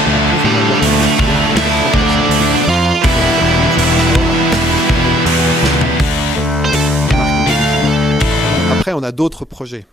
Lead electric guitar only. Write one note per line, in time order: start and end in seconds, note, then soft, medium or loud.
0.45 0.79 G3 medium
0.45 0.80 G4 medium
0.80 1.52 A3 medium
0.80 1.51 A4 medium
1.57 1.91 E4 medium
1.57 1.94 E5 loud
1.93 2.63 D4 medium
1.93 2.69 D5 loud
2.69 3.03 F4 medium
2.69 3.05 F5 loud
3.05 5.22 E4 medium
3.05 5.22 E5 medium
6.65 6.73 C5 medium
6.75 6.85 A4 medium
7.13 7.50 G5 loud
7.50 7.87 F5 medium
7.88 8.82 A4 medium